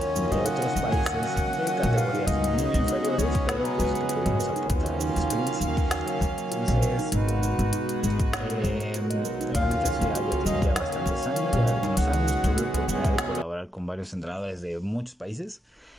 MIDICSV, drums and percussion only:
0, 0, Header, 1, 3, 480
1, 0, Start_track
1, 0, Key_signature, -6, "minor"
1, 0, Tempo, 606061
1, 1801, Time_signature, 4, 2, 24, 8
1, 10628, End_track
2, 0, Start_track
2, 0, Title_t, "Djembe"
2, 7689, Note_on_c, 9, 63, 80
2, 7768, Note_off_c, 9, 63, 0
2, 7805, Note_on_c, 9, 64, 78
2, 7885, Note_off_c, 9, 64, 0
2, 8169, Note_on_c, 9, 63, 69
2, 8175, Note_on_c, 9, 64, 84
2, 8248, Note_off_c, 9, 63, 0
2, 8254, Note_off_c, 9, 64, 0
2, 8275, Note_on_c, 9, 63, 66
2, 8286, Note_on_c, 9, 62, 47
2, 8354, Note_off_c, 9, 63, 0
2, 8365, Note_off_c, 9, 62, 0
2, 8413, Note_on_c, 9, 64, 78
2, 8492, Note_off_c, 9, 64, 0
2, 8652, Note_on_c, 9, 63, 37
2, 8731, Note_off_c, 9, 63, 0
2, 8756, Note_on_c, 9, 62, 55
2, 8835, Note_off_c, 9, 62, 0
2, 9246, Note_on_c, 9, 63, 37
2, 9325, Note_off_c, 9, 63, 0
2, 9371, Note_on_c, 9, 62, 68
2, 9450, Note_off_c, 9, 62, 0
2, 9609, Note_on_c, 9, 63, 81
2, 9688, Note_off_c, 9, 63, 0
2, 10092, Note_on_c, 9, 64, 98
2, 10096, Note_on_c, 9, 63, 73
2, 10171, Note_off_c, 9, 64, 0
2, 10175, Note_off_c, 9, 63, 0
2, 10202, Note_on_c, 9, 63, 62
2, 10204, Note_on_c, 9, 62, 45
2, 10281, Note_off_c, 9, 63, 0
2, 10284, Note_off_c, 9, 62, 0
2, 10628, End_track
3, 0, Start_track
3, 0, Title_t, "Drums"
3, 11, Note_on_c, 9, 42, 42
3, 15, Note_on_c, 9, 69, 22
3, 90, Note_off_c, 9, 42, 0
3, 95, Note_off_c, 9, 69, 0
3, 125, Note_on_c, 9, 69, 83
3, 204, Note_off_c, 9, 69, 0
3, 252, Note_on_c, 9, 42, 29
3, 256, Note_on_c, 9, 69, 33
3, 331, Note_off_c, 9, 42, 0
3, 336, Note_off_c, 9, 69, 0
3, 362, Note_on_c, 9, 42, 66
3, 366, Note_on_c, 9, 69, 46
3, 441, Note_off_c, 9, 42, 0
3, 445, Note_off_c, 9, 69, 0
3, 491, Note_on_c, 9, 42, 41
3, 496, Note_on_c, 9, 69, 21
3, 570, Note_off_c, 9, 42, 0
3, 575, Note_off_c, 9, 69, 0
3, 606, Note_on_c, 9, 69, 79
3, 685, Note_off_c, 9, 69, 0
3, 732, Note_on_c, 9, 36, 107
3, 737, Note_on_c, 9, 69, 33
3, 811, Note_off_c, 9, 36, 0
3, 816, Note_off_c, 9, 69, 0
3, 842, Note_on_c, 9, 38, 80
3, 842, Note_on_c, 9, 42, 68
3, 846, Note_on_c, 9, 69, 46
3, 921, Note_off_c, 9, 38, 0
3, 921, Note_off_c, 9, 42, 0
3, 925, Note_off_c, 9, 69, 0
3, 973, Note_on_c, 9, 42, 42
3, 977, Note_on_c, 9, 69, 23
3, 1052, Note_off_c, 9, 42, 0
3, 1056, Note_off_c, 9, 69, 0
3, 1082, Note_on_c, 9, 36, 62
3, 1085, Note_on_c, 9, 69, 80
3, 1161, Note_off_c, 9, 36, 0
3, 1165, Note_off_c, 9, 69, 0
3, 1212, Note_on_c, 9, 42, 31
3, 1216, Note_on_c, 9, 69, 33
3, 1291, Note_off_c, 9, 42, 0
3, 1295, Note_off_c, 9, 69, 0
3, 1322, Note_on_c, 9, 42, 60
3, 1326, Note_on_c, 9, 69, 43
3, 1401, Note_off_c, 9, 42, 0
3, 1406, Note_off_c, 9, 69, 0
3, 1453, Note_on_c, 9, 42, 47
3, 1457, Note_on_c, 9, 69, 24
3, 1532, Note_off_c, 9, 42, 0
3, 1536, Note_off_c, 9, 69, 0
3, 1566, Note_on_c, 9, 69, 72
3, 1646, Note_off_c, 9, 69, 0
3, 1698, Note_on_c, 9, 69, 33
3, 1777, Note_off_c, 9, 69, 0
3, 1802, Note_on_c, 9, 42, 70
3, 1807, Note_on_c, 9, 69, 45
3, 1881, Note_off_c, 9, 42, 0
3, 1886, Note_off_c, 9, 69, 0
3, 1933, Note_on_c, 9, 42, 46
3, 1937, Note_on_c, 9, 69, 21
3, 2012, Note_off_c, 9, 42, 0
3, 2016, Note_off_c, 9, 69, 0
3, 2046, Note_on_c, 9, 69, 80
3, 2125, Note_off_c, 9, 69, 0
3, 2172, Note_on_c, 9, 42, 31
3, 2176, Note_on_c, 9, 69, 33
3, 2251, Note_off_c, 9, 42, 0
3, 2255, Note_off_c, 9, 69, 0
3, 2282, Note_on_c, 9, 42, 66
3, 2287, Note_on_c, 9, 69, 44
3, 2362, Note_off_c, 9, 42, 0
3, 2366, Note_off_c, 9, 69, 0
3, 2412, Note_on_c, 9, 42, 43
3, 2417, Note_on_c, 9, 69, 22
3, 2491, Note_off_c, 9, 42, 0
3, 2496, Note_off_c, 9, 69, 0
3, 2527, Note_on_c, 9, 69, 78
3, 2606, Note_off_c, 9, 69, 0
3, 2652, Note_on_c, 9, 36, 108
3, 2652, Note_on_c, 9, 42, 30
3, 2656, Note_on_c, 9, 69, 30
3, 2731, Note_off_c, 9, 36, 0
3, 2731, Note_off_c, 9, 42, 0
3, 2735, Note_off_c, 9, 69, 0
3, 2762, Note_on_c, 9, 38, 82
3, 2762, Note_on_c, 9, 42, 71
3, 2767, Note_on_c, 9, 69, 46
3, 2841, Note_off_c, 9, 38, 0
3, 2841, Note_off_c, 9, 42, 0
3, 2846, Note_off_c, 9, 69, 0
3, 2892, Note_on_c, 9, 42, 43
3, 2896, Note_on_c, 9, 69, 22
3, 2971, Note_off_c, 9, 42, 0
3, 2975, Note_off_c, 9, 69, 0
3, 3006, Note_on_c, 9, 69, 75
3, 3085, Note_off_c, 9, 69, 0
3, 3131, Note_on_c, 9, 42, 31
3, 3135, Note_on_c, 9, 69, 33
3, 3210, Note_off_c, 9, 42, 0
3, 3214, Note_off_c, 9, 69, 0
3, 3241, Note_on_c, 9, 42, 62
3, 3245, Note_on_c, 9, 69, 42
3, 3320, Note_off_c, 9, 42, 0
3, 3324, Note_off_c, 9, 69, 0
3, 3372, Note_on_c, 9, 42, 45
3, 3377, Note_on_c, 9, 69, 23
3, 3452, Note_off_c, 9, 42, 0
3, 3456, Note_off_c, 9, 69, 0
3, 3485, Note_on_c, 9, 69, 71
3, 3564, Note_off_c, 9, 69, 0
3, 3611, Note_on_c, 9, 42, 29
3, 3616, Note_on_c, 9, 69, 31
3, 3691, Note_off_c, 9, 42, 0
3, 3695, Note_off_c, 9, 69, 0
3, 3720, Note_on_c, 9, 42, 75
3, 3721, Note_on_c, 9, 36, 120
3, 3724, Note_on_c, 9, 69, 43
3, 3799, Note_off_c, 9, 42, 0
3, 3800, Note_off_c, 9, 36, 0
3, 3803, Note_off_c, 9, 69, 0
3, 3849, Note_on_c, 9, 42, 44
3, 3854, Note_on_c, 9, 69, 20
3, 3929, Note_off_c, 9, 42, 0
3, 3933, Note_off_c, 9, 69, 0
3, 3963, Note_on_c, 9, 69, 75
3, 4043, Note_off_c, 9, 69, 0
3, 4089, Note_on_c, 9, 42, 33
3, 4094, Note_on_c, 9, 69, 32
3, 4168, Note_off_c, 9, 42, 0
3, 4173, Note_off_c, 9, 69, 0
3, 4200, Note_on_c, 9, 42, 71
3, 4204, Note_on_c, 9, 69, 40
3, 4279, Note_off_c, 9, 42, 0
3, 4284, Note_off_c, 9, 69, 0
3, 4330, Note_on_c, 9, 42, 47
3, 4334, Note_on_c, 9, 69, 22
3, 4409, Note_off_c, 9, 42, 0
3, 4413, Note_off_c, 9, 69, 0
3, 4445, Note_on_c, 9, 69, 74
3, 4524, Note_off_c, 9, 69, 0
3, 4571, Note_on_c, 9, 36, 104
3, 4576, Note_on_c, 9, 69, 32
3, 4650, Note_off_c, 9, 36, 0
3, 4655, Note_off_c, 9, 69, 0
3, 4681, Note_on_c, 9, 38, 77
3, 4681, Note_on_c, 9, 42, 74
3, 4685, Note_on_c, 9, 69, 43
3, 4760, Note_off_c, 9, 38, 0
3, 4760, Note_off_c, 9, 42, 0
3, 4765, Note_off_c, 9, 69, 0
3, 4812, Note_on_c, 9, 42, 49
3, 4816, Note_on_c, 9, 69, 21
3, 4891, Note_off_c, 9, 42, 0
3, 4895, Note_off_c, 9, 69, 0
3, 4920, Note_on_c, 9, 36, 55
3, 4925, Note_on_c, 9, 69, 74
3, 4999, Note_off_c, 9, 36, 0
3, 5004, Note_off_c, 9, 69, 0
3, 5052, Note_on_c, 9, 42, 33
3, 5056, Note_on_c, 9, 69, 33
3, 5131, Note_off_c, 9, 42, 0
3, 5135, Note_off_c, 9, 69, 0
3, 5161, Note_on_c, 9, 42, 65
3, 5165, Note_on_c, 9, 69, 41
3, 5240, Note_off_c, 9, 42, 0
3, 5244, Note_off_c, 9, 69, 0
3, 5290, Note_on_c, 9, 42, 45
3, 5295, Note_on_c, 9, 69, 22
3, 5370, Note_off_c, 9, 42, 0
3, 5374, Note_off_c, 9, 69, 0
3, 5404, Note_on_c, 9, 69, 75
3, 5483, Note_off_c, 9, 69, 0
3, 5534, Note_on_c, 9, 69, 32
3, 5613, Note_off_c, 9, 69, 0
3, 5640, Note_on_c, 9, 42, 73
3, 5644, Note_on_c, 9, 69, 46
3, 5719, Note_off_c, 9, 42, 0
3, 5723, Note_off_c, 9, 69, 0
3, 5770, Note_on_c, 9, 42, 42
3, 5774, Note_on_c, 9, 69, 21
3, 5849, Note_off_c, 9, 42, 0
3, 5853, Note_off_c, 9, 69, 0
3, 5884, Note_on_c, 9, 69, 80
3, 5963, Note_off_c, 9, 69, 0
3, 6011, Note_on_c, 9, 42, 32
3, 6016, Note_on_c, 9, 69, 33
3, 6091, Note_off_c, 9, 42, 0
3, 6095, Note_off_c, 9, 69, 0
3, 6120, Note_on_c, 9, 42, 71
3, 6125, Note_on_c, 9, 69, 44
3, 6199, Note_off_c, 9, 42, 0
3, 6204, Note_off_c, 9, 69, 0
3, 6250, Note_on_c, 9, 42, 45
3, 6254, Note_on_c, 9, 69, 21
3, 6329, Note_off_c, 9, 42, 0
3, 6333, Note_off_c, 9, 69, 0
3, 6364, Note_on_c, 9, 69, 75
3, 6443, Note_off_c, 9, 69, 0
3, 6490, Note_on_c, 9, 42, 32
3, 6491, Note_on_c, 9, 36, 106
3, 6494, Note_on_c, 9, 69, 33
3, 6569, Note_off_c, 9, 42, 0
3, 6570, Note_off_c, 9, 36, 0
3, 6574, Note_off_c, 9, 69, 0
3, 6601, Note_on_c, 9, 38, 84
3, 6601, Note_on_c, 9, 42, 77
3, 6605, Note_on_c, 9, 69, 47
3, 6680, Note_off_c, 9, 38, 0
3, 6680, Note_off_c, 9, 42, 0
3, 6684, Note_off_c, 9, 69, 0
3, 6731, Note_on_c, 9, 42, 46
3, 6736, Note_on_c, 9, 69, 22
3, 6810, Note_off_c, 9, 42, 0
3, 6815, Note_off_c, 9, 69, 0
3, 6841, Note_on_c, 9, 36, 56
3, 6845, Note_on_c, 9, 69, 70
3, 6920, Note_off_c, 9, 36, 0
3, 6925, Note_off_c, 9, 69, 0
3, 6972, Note_on_c, 9, 42, 34
3, 6977, Note_on_c, 9, 69, 33
3, 7051, Note_off_c, 9, 42, 0
3, 7056, Note_off_c, 9, 69, 0
3, 7082, Note_on_c, 9, 42, 70
3, 7086, Note_on_c, 9, 69, 42
3, 7161, Note_off_c, 9, 42, 0
3, 7165, Note_off_c, 9, 69, 0
3, 7212, Note_on_c, 9, 42, 47
3, 7216, Note_on_c, 9, 69, 23
3, 7291, Note_off_c, 9, 42, 0
3, 7295, Note_off_c, 9, 69, 0
3, 7324, Note_on_c, 9, 69, 73
3, 7404, Note_off_c, 9, 69, 0
3, 7451, Note_on_c, 9, 42, 30
3, 7455, Note_on_c, 9, 69, 31
3, 7530, Note_off_c, 9, 42, 0
3, 7534, Note_off_c, 9, 69, 0
3, 7560, Note_on_c, 9, 36, 126
3, 7561, Note_on_c, 9, 42, 76
3, 7566, Note_on_c, 9, 69, 46
3, 7640, Note_off_c, 9, 36, 0
3, 7641, Note_off_c, 9, 42, 0
3, 7645, Note_off_c, 9, 69, 0
3, 7692, Note_on_c, 9, 42, 42
3, 7696, Note_on_c, 9, 69, 21
3, 7771, Note_off_c, 9, 42, 0
3, 7776, Note_off_c, 9, 69, 0
3, 7805, Note_on_c, 9, 69, 87
3, 7884, Note_off_c, 9, 69, 0
3, 7932, Note_on_c, 9, 42, 31
3, 7936, Note_on_c, 9, 69, 34
3, 8011, Note_off_c, 9, 42, 0
3, 8015, Note_off_c, 9, 69, 0
3, 8041, Note_on_c, 9, 42, 66
3, 8045, Note_on_c, 9, 69, 48
3, 8120, Note_off_c, 9, 42, 0
3, 8124, Note_off_c, 9, 69, 0
3, 8172, Note_on_c, 9, 42, 46
3, 8177, Note_on_c, 9, 69, 21
3, 8252, Note_off_c, 9, 42, 0
3, 8256, Note_off_c, 9, 69, 0
3, 8286, Note_on_c, 9, 69, 79
3, 8365, Note_off_c, 9, 69, 0
3, 8411, Note_on_c, 9, 36, 112
3, 8416, Note_on_c, 9, 69, 34
3, 8490, Note_off_c, 9, 36, 0
3, 8495, Note_off_c, 9, 69, 0
3, 8522, Note_on_c, 9, 38, 89
3, 8522, Note_on_c, 9, 42, 79
3, 8526, Note_on_c, 9, 69, 47
3, 8601, Note_off_c, 9, 38, 0
3, 8601, Note_off_c, 9, 42, 0
3, 8606, Note_off_c, 9, 69, 0
3, 8652, Note_on_c, 9, 42, 47
3, 8656, Note_on_c, 9, 69, 23
3, 8731, Note_off_c, 9, 42, 0
3, 8735, Note_off_c, 9, 69, 0
3, 8760, Note_on_c, 9, 36, 59
3, 8765, Note_on_c, 9, 69, 73
3, 8840, Note_off_c, 9, 36, 0
3, 8844, Note_off_c, 9, 69, 0
3, 8891, Note_on_c, 9, 42, 31
3, 8895, Note_on_c, 9, 69, 35
3, 8970, Note_off_c, 9, 42, 0
3, 8975, Note_off_c, 9, 69, 0
3, 9000, Note_on_c, 9, 42, 69
3, 9004, Note_on_c, 9, 69, 43
3, 9079, Note_off_c, 9, 42, 0
3, 9083, Note_off_c, 9, 69, 0
3, 9131, Note_on_c, 9, 42, 49
3, 9135, Note_on_c, 9, 69, 23
3, 9210, Note_off_c, 9, 42, 0
3, 9214, Note_off_c, 9, 69, 0
3, 9245, Note_on_c, 9, 69, 70
3, 9324, Note_off_c, 9, 69, 0
3, 9375, Note_on_c, 9, 69, 33
3, 9454, Note_off_c, 9, 69, 0
3, 9480, Note_on_c, 9, 42, 70
3, 9484, Note_on_c, 9, 69, 49
3, 9559, Note_off_c, 9, 42, 0
3, 9563, Note_off_c, 9, 69, 0
3, 9611, Note_on_c, 9, 42, 43
3, 9615, Note_on_c, 9, 69, 24
3, 9690, Note_off_c, 9, 42, 0
3, 9694, Note_off_c, 9, 69, 0
3, 9724, Note_on_c, 9, 69, 83
3, 9804, Note_off_c, 9, 69, 0
3, 9852, Note_on_c, 9, 42, 31
3, 9856, Note_on_c, 9, 69, 34
3, 9931, Note_off_c, 9, 42, 0
3, 9935, Note_off_c, 9, 69, 0
3, 9962, Note_on_c, 9, 42, 72
3, 9966, Note_on_c, 9, 69, 46
3, 10041, Note_off_c, 9, 42, 0
3, 10045, Note_off_c, 9, 69, 0
3, 10093, Note_on_c, 9, 42, 45
3, 10098, Note_on_c, 9, 69, 21
3, 10173, Note_off_c, 9, 42, 0
3, 10177, Note_off_c, 9, 69, 0
3, 10207, Note_on_c, 9, 69, 79
3, 10286, Note_off_c, 9, 69, 0
3, 10331, Note_on_c, 9, 36, 115
3, 10332, Note_on_c, 9, 42, 29
3, 10336, Note_on_c, 9, 69, 35
3, 10410, Note_off_c, 9, 36, 0
3, 10411, Note_off_c, 9, 42, 0
3, 10415, Note_off_c, 9, 69, 0
3, 10442, Note_on_c, 9, 38, 91
3, 10442, Note_on_c, 9, 42, 73
3, 10446, Note_on_c, 9, 69, 49
3, 10521, Note_off_c, 9, 38, 0
3, 10521, Note_off_c, 9, 42, 0
3, 10525, Note_off_c, 9, 69, 0
3, 10573, Note_on_c, 9, 42, 47
3, 10578, Note_on_c, 9, 69, 24
3, 10628, Note_off_c, 9, 42, 0
3, 10628, Note_off_c, 9, 69, 0
3, 10628, End_track
0, 0, End_of_file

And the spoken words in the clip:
de otros países de categorías muy inferiores, pero pues que pudimos aportar ahí experiencia. Entonces, eh, obviamente eso ya, ya tiene ya bastantes años, ya algunos años. Tuve oportunidad de colaborar con varios entrenadores de muchos países.